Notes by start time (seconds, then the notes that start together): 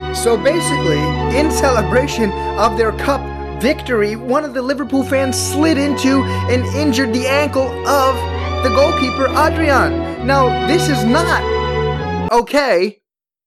Already playing: D2 B3 F#4 F#5
0.32 B3 E4 F#4 B4 B5
0.76 D4
1.18 F#4 A4 A5
2.07 C#2 G#3 F4 A4 A5
2.99 G#3 F4 G#4 G#5
4.83 F#2 A3 F#4 F#5
5.82 F#4 B4 B5
6.72 A3 F#4 A4 A5
7.13 B3
7.56 E2 C#4 F#4 A#4 A#5
7.60 F#4
8.04 G4
8.46 F#4 D5 D6
8.91 E4
9.30 C#4 E4 F#4
9.34 E5
10.16 D2 B3 F#4 F#5
10.65 B4
11.08 D2 B3 F#4 A4 B4 B5
11.99 F2 B3 C#4 G#4 G#5
12.24 A4 A5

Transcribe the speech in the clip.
So basically, in celebration of their cup victory, one of the Liverpool fans slid into and injured the ankle of the goalkeeper, Adrian. Now, this is not okay